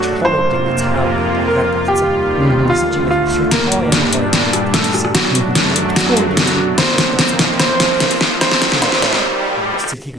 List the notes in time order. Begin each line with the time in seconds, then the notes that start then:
Already playing: F#2 F#3 A3 D4 F#4
0.25 F2 C3 A#3 F4 C5
1.47 A#4
1.88 D#2 D#3 G3 G4
2.70 D2 D3 A3 F4
3.11 F4
3.51 G2 A#2 G3 A#3 D4 A#4, snare, closed hi-hat, riser
3.72 closed hi-hat
3.92 snare, closed hi-hat
4.13 closed hi-hat
4.33 snare, closed hi-hat
4.53 cross-stick, closed hi-hat
4.74 A3 A4, snare, closed hi-hat
4.84 closed hi-hat
4.94 cross-stick
5.05 cross-stick
5.14 F#2 F#3 A3 D4 F#4, snare, closed hi-hat
5.25 cross-stick
5.35 closed hi-hat
5.55 snare, closed hi-hat
5.76 closed hi-hat
5.96 F#3 F#4, snare, closed hi-hat
6.07 cross-stick
6.17 closed hi-hat
6.37 F#3 F#4, snare, closed hi-hat
6.47 closed hi-hat
6.78 F2 F3 A#3 C4 C5, snare, closed hi-hat
6.98 snare, closed hi-hat
7.19 snare, closed hi-hat
7.39 snare, closed hi-hat
7.59 C4 C5, snare, closed hi-hat
7.80 snare, closed hi-hat
8.00 snare, closed hi-hat
8.11 closed hi-hat
8.21 snare
8.41 D#2 D#3 G3 C4 C5, snare, closed hi-hat
8.52 snare
8.62 snare, closed hi-hat
8.72 snare
8.82 C4 C5, snare, closed hi-hat
8.92 snare
9.02 snare, closed hi-hat
9.13 snare
9.23 swell
9.74 high tom
9.84 mid tom